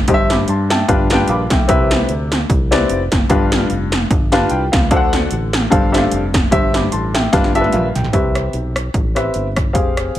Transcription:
0.08 fingered electric bass G1, grand piano G2 G4 C5 D#5, kick, closed hi-hat
0.14 grand piano E5
0.30 grand piano B5 D6, snare, closed hi-hat
0.48 fingered electric bass G2, grand piano A5 C6, closed hi-hat
0.70 grand piano E5 G5 A5, snare, closed hi-hat
0.88 fingered electric bass G1, grand piano G2 D4 F4 G4 B4 F5 G5, kick, closed hi-hat
1.10 grand piano D4 F4 G4 B4 G5, snare, closed hi-hat
1.28 fingered electric bass A#1, grand piano F5 B5 D6, closed hi-hat
1.50 fingered electric bass B1, grand piano E5 G5, kick, snare, closed hi-hat
1.68 fingered electric bass C2, grand piano C3 C4 E4 G4 B4 E5, kick, closed hi-hat
1.91 snare, closed hi-hat
2.09 fingered electric bass D2, closed hi-hat
2.32 snare, closed hi-hat
2.50 fingered electric bass C2, kick, closed hi-hat
2.71 grand piano C4 E4 G4 B4 D5, snare, closed hi-hat
2.89 fingered electric bass F1, closed hi-hat
3.12 fingered electric bass F#1, kick, snare, closed hi-hat
3.29 fingered electric bass G1, grand piano G2 D4 F4 G4 B4 F5, kick, closed hi-hat
3.52 snare, closed hi-hat
3.70 fingered electric bass F1, closed hi-hat
3.92 snare, closed hi-hat
4.10 fingered electric bass G1, kick, closed hi-hat
4.32 grand piano D4 F4 G4 B4 F5 A5, snare, closed hi-hat
4.50 fingered electric bass C2, grand piano G5, closed hi-hat
4.72 fingered electric bass C#2, grand piano F5, kick, snare, closed hi-hat
4.91 fingered electric bass D2, grand piano D3 D4 F#4 A4 C5 F5, kick, closed hi-hat
4.96 grand piano F#5
5.13 snare, closed hi-hat
5.31 fingered electric bass A1, closed hi-hat
5.53 snare, closed hi-hat
5.70 fingered electric bass G1, grand piano G2 D4 G4 A4 C5 F5, kick, closed hi-hat
5.92 grand piano D4 G4 A4 C5 E5, snare, closed hi-hat
5.98 grand piano F5
6.11 fingered electric bass F1, closed hi-hat
6.34 kick, snare, closed hi-hat
6.51 fingered electric bass G1, grand piano G2 G4 C5 E5, kick, closed hi-hat
6.74 grand piano B5 D6, snare, closed hi-hat
6.92 fingered electric bass A1, grand piano A5 C6, closed hi-hat
7.14 grand piano E5 G5, snare, closed hi-hat
7.32 fingered electric bass G1, grand piano G2 D4 F4 G4 B4 F5, kick, snare, closed hi-hat
7.44 snare
7.55 grand piano D4 F4 G4 A4 E5, closed hi-hat
7.61 grand piano B4, high tom
7.72 fingered electric bass A#1, grand piano F5, closed hi-hat, mid tom
7.95 fingered electric bass B1, grand piano G5, closed hi-hat, floor tom
8.04 floor tom
8.13 fingered electric bass C2, grand piano C3 C4 G4 B4 E5, kick, closed hi-hat
8.35 cross-stick, closed hi-hat
8.53 fingered electric bass B1, closed hi-hat
8.76 cross-stick, closed hi-hat
8.94 fingered electric bass A1, kick, closed hi-hat
9.15 grand piano C4 G4 B4 E5, cross-stick, closed hi-hat
9.34 fingered electric bass G1, closed hi-hat
9.56 kick, cross-stick, closed hi-hat
9.73 fingered electric bass F1, grand piano C4 G4 G#4 F5, kick, closed hi-hat
9.97 cross-stick, closed hi-hat
10.15 closed hi-hat

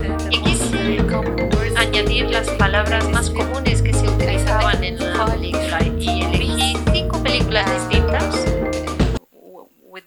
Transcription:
Already playing: upright bass D#2
0.07 steel pan A#3 D#4 G4
0.19 closed hi-hat
0.33 cross-stick, closed hi-hat
0.45 upright bass A#1, kick, snare, cowbell
0.60 snare
0.72 steel pan A#3 D#4 G4, marimba G4, high tom
0.85 steel pan A#3 D#4 A#4, marimba G#4, high tom
0.98 marimba A#4, kick, mid tom, cowbell
1.11 marimba C5, mid tom
1.22 steel pan A#3, marimba A#4, floor tom
1.27 steel pan D#4 F4
1.38 marimba C5, floor tom
1.51 upright bass G#1, marimba G#4, kick, closed hi-hat, splash, cowbell
1.66 marimba A#4
1.78 steel pan C4 D#4 G#4, marimba C5, closed hi-hat
1.93 steel pan C4 D#4 G#4, marimba G#4, cross-stick, closed hi-hat
2.06 kick, closed hi-hat, cowbell
2.20 steel pan C4 D#4 G#4, marimba A#4
2.32 marimba C5, closed hi-hat
2.47 marimba D5, cross-stick, closed hi-hat
2.59 upright bass D#2, kick, closed hi-hat, cowbell
2.74 marimba D#5
2.86 steel pan C4 D#4 G#4, closed hi-hat
3.00 steel pan C4 D#4 G#4, cross-stick, closed hi-hat
3.13 kick, closed hi-hat, cowbell
3.39 steel pan C4 D#4 A#4, cross-stick, closed hi-hat
3.54 closed hi-hat
3.66 upright bass G#1, kick, closed hi-hat, cowbell
3.92 steel pan C4 D#4 G#4, closed hi-hat
4.06 steel pan C4 D#4 G#4, cross-stick, closed hi-hat
4.19 marimba C5, kick, closed hi-hat, cowbell
4.33 steel pan C4 D#4 A#4, marimba D5
4.47 marimba D#5, closed hi-hat
4.61 marimba F5, cross-stick, closed hi-hat
4.73 upright bass D#2, kick, closed hi-hat, cowbell
5.00 steel pan C4 D#4 F4, marimba D5, closed hi-hat
5.14 steel pan C4 D#4 G#4, cross-stick, closed hi-hat
5.27 kick, closed hi-hat, cowbell
5.52 steel pan C4 D#4 A#4, marimba D#5, cross-stick, closed hi-hat
5.68 closed hi-hat
5.80 upright bass D#2, kick, closed hi-hat, cowbell
6.06 steel pan A#3 D#4 G4, marimba F5, closed hi-hat
6.21 steel pan A#3 D#4 F4, cross-stick, closed hi-hat
6.34 kick, closed hi-hat, cowbell
6.48 steel pan A#3 D#4 A#4
6.60 marimba G5, closed hi-hat
6.75 cross-stick, closed hi-hat
6.87 upright bass A#1, marimba D#5, kick, closed hi-hat, cowbell
7.13 steel pan A#3 D#4 G4, closed hi-hat
7.28 steel pan A#3 D#4 G4, marimba D5, cross-stick, closed hi-hat
7.40 kick, closed hi-hat, cowbell
7.66 steel pan A#3 D#4 G4, marimba C5, cross-stick, closed hi-hat
7.81 closed hi-hat
7.93 upright bass D#2, marimba A#4, kick, closed hi-hat, cowbell
8.08 marimba D#5
8.20 steel pan A#3 D#4 G4, marimba D5, closed hi-hat
8.33 steel pan A#3 D#4 F4, marimba C5, cross-stick, closed hi-hat
8.44 marimba C5, kick, closed hi-hat, cowbell
8.51 marimba C5
8.57 steel pan A#3 D#4, marimba C5
8.62 steel pan G4, marimba C5
8.73 marimba C5, closed hi-hat
8.87 cross-stick, closed hi-hat
8.99 upright bass A#1, kick, snare, cowbell

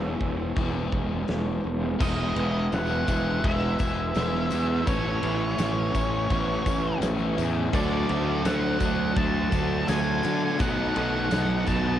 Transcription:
Already playing: fingered electric bass E1, overdriven electric guitar E3 G#3 B3 E4 G#4, twelve-string acoustic guitar E3 B3 C#4 G#4, lead electric guitar E5
0.20 fingered electric bass E1, twelve-string acoustic guitar G#4, kick
0.55 fingered electric bass E1, overdriven electric guitar E3 G#3 B3 E4, twelve-string acoustic guitar B3, kick, open hi-hat
0.92 fingered electric bass E1, twelve-string acoustic guitar C#4, kick
1.28 fingered electric bass E1, twelve-string acoustic guitar E3, snare, open hi-hat
1.64 fingered electric bass E1, twelve-string acoustic guitar B3
1.99 fingered electric bass E1, overdriven electric guitar E3 G#3 B3 E4, lead electric guitar D#5, kick, crash, tambourine
2.35 fingered electric bass E1, overdriven electric guitar G#3 B3 E4, twelve-string acoustic guitar B3, ride
2.71 fingered electric bass E1, overdriven electric guitar E3 G#3 B3 E4, lead electric guitar F#5, snare, ride, tambourine
3.07 fingered electric bass E1, overdriven electric guitar G#3 B3 E4, kick, ride, tambourine
3.43 fingered electric bass E1, overdriven electric guitar E3 G#3 B3 E4, twelve-string acoustic guitar B3, lead electric guitar E5, kick, ride, tambourine
3.79 fingered electric bass E1, overdriven electric guitar G#3 B3 E4, kick, ride, tambourine
4.14 fingered electric bass E1, overdriven electric guitar E3 G#3 B3 E4, twelve-string acoustic guitar B3, snare, ride, tambourine
4.51 fingered electric bass E2, overdriven electric guitar G#3 B3 E4, ride, tambourine
4.87 fingered electric bass A1, overdriven electric guitar A2 E3 A3 C#4 E4, twelve-string acoustic guitar E3, lead electric guitar C#5, kick, ride, tambourine
5.23 fingered electric bass A1, overdriven electric guitar A3 C#4 E4, twelve-string acoustic guitar B3, ride
5.57 fingered electric bass A1, overdriven electric guitar E3 A3 C#4 E4, twelve-string acoustic guitar C#4, snare, ride, tambourine
5.94 fingered electric bass A1, twelve-string acoustic guitar E3, overdriven electric guitar A3 C#4 E4, kick, ride, tambourine
6.30 fingered electric bass A1, overdriven electric guitar A2 E3 A3 C#4 E4, twelve-string acoustic guitar B3, kick, ride, tambourine
6.65 fingered electric bass A1, overdriven electric guitar A3 C#4 E4, twelve-string acoustic guitar C#4, kick, ride, tambourine
7.01 fingered electric bass A1, overdriven electric guitar E3 A3 C#4 E4, twelve-string acoustic guitar B3, snare, ride, tambourine
7.37 fingered electric bass E2, twelve-string acoustic guitar E3, overdriven electric guitar A3 C#4 E4, ride, tambourine
7.73 fingered electric bass D2, overdriven electric guitar D3 F#3 A3 D4 F#4 A4, twelve-string acoustic guitar F#3, distorted electric guitar F#3, lead electric guitar D5, kick, ride, tambourine
8.09 fingered electric bass D2, distorted electric guitar D3 F#3 A3, twelve-string acoustic guitar A3, overdriven electric guitar D4 F#4 A4, ride
8.44 fingered electric bass D2, distorted electric guitar D3 F#3, overdriven electric guitar A3 D4 F#4 A4, lead electric guitar F#5, snare, ride, tambourine
8.80 fingered electric bass D2, distorted electric guitar D3 F#3 A3, twelve-string acoustic guitar F#3, overdriven electric guitar D4 F#4 A4, kick, ride, tambourine
9.16 fingered electric bass D2, overdriven electric guitar D3 A3 D4 F#4 A4, distorted electric guitar F#3, twelve-string acoustic guitar A3, lead electric guitar A5, kick, ride, tambourine
9.52 fingered electric bass D2, distorted electric guitar D3 F#3 A3, overdriven electric guitar D4 F#4 A4, kick, ride, tambourine
9.88 fingered electric bass D2, distorted electric guitar D3 F#3, overdriven electric guitar A3 D4 F#4 A4, twelve-string acoustic guitar A3, lead electric guitar G#5, snare, ride, tambourine
10.23 distorted electric guitar D3 F#3 A3, fingered electric bass D3, twelve-string acoustic guitar F#3, overdriven electric guitar D4 F#4 A4, ride, tambourine
10.59 fingered electric bass B1, overdriven electric guitar B2 D#3 F#3 A3 B3 D#4 A4, twelve-string acoustic guitar F#3, lead electric guitar F#5, kick, ride, tambourine
10.94 fingered electric bass B1, distorted electric guitar B2, overdriven electric guitar F#3 B3 D#4 A4, twelve-string acoustic guitar A3, ride, tambourine
11.15 snare
11.31 fingered electric bass B1, distorted electric guitar B2, overdriven electric guitar F#3 B3 D#4 A4, snare, ride, tambourine
11.67 fingered electric bass B1, distorted electric guitar B2, twelve-string acoustic guitar F#3, overdriven electric guitar F#3 B3 D#4 A4, lead electric guitar A5, kick, ride, tambourine

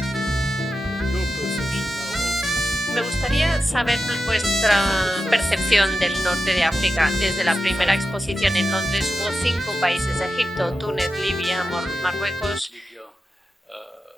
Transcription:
Already playing: upright bass C2, nylon-string guitar C3
0.02 muted trumpet A#4
0.14 nylon-string guitar G3 A#3 E4, muted trumpet A4
0.27 upright bass C2
0.43 nylon-string guitar G2, upright bass C3
0.58 nylon-string guitar G3 A#3 E4
0.73 muted trumpet G4
0.84 upright bass G2
1.00 upright bass C2, nylon-string guitar C3 G3 A#3 E4, muted trumpet C5
1.28 upright bass D2
1.42 nylon-string guitar G3 A#3 E4
1.57 upright bass C2, nylon-string guitar G2, muted trumpet A#4
1.73 nylon-string guitar G3 A#3 E4
1.86 upright bass A#1
2.15 upright bass A#1, nylon-string guitar A#2 F3 A#3 D4, muted trumpet F5
2.43 nylon-string guitar F3 A#3 D4, muted trumpet D5
2.56 upright bass A#1
2.72 upright bass A#2, nylon-string guitar F3
2.87 nylon-string guitar F3 A#3 D4
3.01 muted trumpet C5
3.13 upright bass G1
3.28 upright bass G#1, nylon-string guitar G#2 E3 B3 D4, muted trumpet C#5
3.70 upright bass B1, nylon-string guitar E3 B3 D4
3.86 upright bass B1, nylon-string guitar G#2, muted trumpet B4
4.02 nylon-string guitar E3 B3 D4
4.27 upright bass E2
4.43 upright bass A1, nylon-string guitar A2 G3 C#4 E4, muted trumpet E5
4.70 nylon-string guitar G3 C#4 E4, muted trumpet C#5
4.85 upright bass A1
5.01 upright bass A2, nylon-string guitar E3
5.15 nylon-string guitar G3 C#4 E4
5.28 muted trumpet A#4
5.42 upright bass E2
5.56 upright bass A1, nylon-string guitar A2 F#3 C4 D4, muted trumpet C5
5.84 muted trumpet D5
5.99 upright bass A1, nylon-string guitar F#3 C4 D4
6.14 upright bass A1, nylon-string guitar A2, muted trumpet D5
6.30 nylon-string guitar F#3 C4 D4
6.57 upright bass A1
6.71 upright bass A#1, nylon-string guitar A#2 G3 D4 F4, muted trumpet C5
6.99 nylon-string guitar G3 D4 F4, muted trumpet C5
7.14 upright bass A#1
7.29 upright bass A#2, nylon-string guitar A#2
7.44 nylon-string guitar G3 D4 F4
7.56 muted trumpet A#4
7.70 upright bass A#1
7.86 upright bass C2, nylon-string guitar C3 G3 A#3 E4
8.28 upright bass G2, nylon-string guitar G3 A#3 E4
8.36 muted trumpet E5
8.44 upright bass G2, nylon-string guitar G2, muted trumpet D5
8.58 nylon-string guitar G3 A#3 E4
8.84 upright bass C2
9.00 upright bass F2, nylon-string guitar F3 C4 D4 A4, muted trumpet C5
9.28 nylon-string guitar C4 D4 A4, muted trumpet A#4
9.41 upright bass F2
9.57 nylon-string guitar C3, upright bass F3, muted trumpet C5
9.72 nylon-string guitar C4 D4 A4
9.86 muted trumpet A4
9.98 upright bass C2
10.14 upright bass F2, nylon-string guitar F3 C4 D4 A4
10.55 upright bass C2, nylon-string guitar C4 D4 A4
10.71 upright bass D2, nylon-string guitar C3
10.86 nylon-string guitar C4 D4 A4
10.99 upright bass E2, muted trumpet A4
11.12 muted trumpet G4
11.28 upright bass F2, nylon-string guitar F3 A3 C4 G4
11.43 muted trumpet A4
11.69 nylon-string guitar A3 C4 G4, muted trumpet A#4
11.85 upright bass F2, nylon-string guitar C3, muted trumpet C5
12.13 nylon-string guitar A3 C4 G4
12.42 upright bass F2, nylon-string guitar F3 A3 C4 G4, muted trumpet A4

